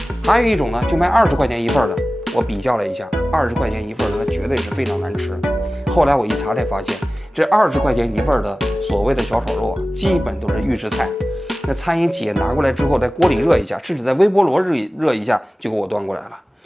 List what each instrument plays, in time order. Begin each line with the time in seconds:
0.10 808-style bass A1, cross-stick
0.24 marimba A4, snare, closed hi-hat
0.53 808-style bass F#1, marimba F#4
0.82 808-style bass C#2, synth stab G3 C#4 E4 B4, marimba C#5, kick, closed hi-hat
1.25 808-style bass C#2, synth stab G3 C#4 E4 B4, marimba B4, kick
1.40 closed hi-hat
1.68 808-style bass B1, synth stab G3 C#4 E4 B4, marimba A4, cross-stick, snare
1.83 marimba A4
1.97 marimba B4, kick, closed hi-hat
2.27 cross-stick, snare
2.41 kick, cross-stick
2.55 closed hi-hat
2.84 marimba C#5
3.13 808-style bass E2, synth stab G#3 B3 E4 B4, marimba B4, kick, closed hi-hat
3.56 808-style bass E2, synth stab G#3 B3 E4 B4, marimba B4, kick
3.71 closed hi-hat
3.99 808-style bass F#2, synth stab G#3 B3 E4 B4, marimba G#4, kick, cross-stick, snare
4.14 marimba G#4
4.28 808-style bass E2, marimba B4, kick, closed hi-hat
4.57 cross-stick, snare
4.71 808-style bass F#2, cross-stick
4.86 marimba G#4, snare, closed hi-hat
5.15 808-style bass E2, marimba F#4
5.43 808-style bass B1, synth stab A3 D4 F#4 B4, marimba D5, kick, closed hi-hat
5.87 808-style bass B1, synth stab A3 D4 F#4 B4, marimba B4, kick
6.01 closed hi-hat
6.30 808-style bass A1, synth stab A3 D4 F#4 B4, marimba A4, cross-stick, snare
6.44 marimba A4
6.59 marimba B4, kick, closed hi-hat
6.88 cross-stick, snare
7.02 kick, cross-stick
7.17 closed hi-hat
7.45 marimba D5
7.74 808-style bass F#1, synth stab A3 C#4 F#4 C#5, marimba C#5, kick, closed hi-hat
8.18 808-style bass F#1, synth stab A3 C#4 F#4 C#5, marimba B4, kick
8.32 closed hi-hat
8.61 808-style bass A1, synth stab A3 C#4 F#4 C#5, marimba A4, kick, cross-stick, snare
8.76 marimba A4
8.90 808-style bass F#1, marimba B4, kick, closed hi-hat
9.19 cross-stick, snare
9.33 808-style bass A1, cross-stick
9.47 marimba A4, snare, closed hi-hat
9.76 808-style bass F#1, marimba F#4
10.05 808-style bass C#2, synth stab G3 C#4 E4 B4, marimba C#5, kick, closed hi-hat
10.48 808-style bass C#2, synth stab G3 C#4 E4 B4, marimba B4, kick
10.63 closed hi-hat
10.91 808-style bass B1, synth stab G3 C#4 E4 B4, marimba A4, cross-stick, snare
11.06 marimba A4
11.20 marimba B4, kick, closed hi-hat
11.50 cross-stick, snare
11.64 kick, cross-stick
11.78 closed hi-hat
12.07 marimba C#5
12.36 808-style bass E2, synth stab G#3 B3 E4 B4, marimba B4, kick, closed hi-hat
12.79 808-style bass E2, synth stab G#3 B3 E4 B4, marimba B4, kick
12.94 closed hi-hat
13.22 808-style bass F#2, synth stab G#3 B3 E4 B4, marimba G#4, kick, cross-stick, snare
13.37 marimba G#4
13.51 808-style bass E2, marimba B4, kick, closed hi-hat